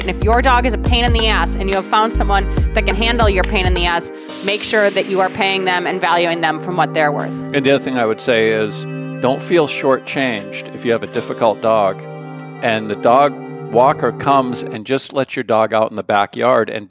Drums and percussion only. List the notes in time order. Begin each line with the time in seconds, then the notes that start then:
0.00 finger snap, closed hi-hat
0.22 kick, closed hi-hat
0.33 cross-stick
0.43 closed hi-hat
0.65 closed hi-hat
0.86 kick, closed hi-hat
1.08 kick
1.19 cross-stick
1.29 closed hi-hat
1.72 finger snap, closed hi-hat
1.93 closed hi-hat
2.15 closed hi-hat
2.36 closed hi-hat
2.57 kick, closed hi-hat
2.91 cross-stick
3.00 closed hi-hat
3.22 kick
3.43 finger snap, closed hi-hat
3.65 kick, closed hi-hat
3.76 cross-stick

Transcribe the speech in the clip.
And if your dog is a pain in the ass and you have found someone that can handle your pain in the ass, make sure that you are paying them and valuing them from what they're worth. And the other thing I would say is don't feel shortchanged if you have a difficult dog and the dog walker comes and just lets your dog out in the backyard and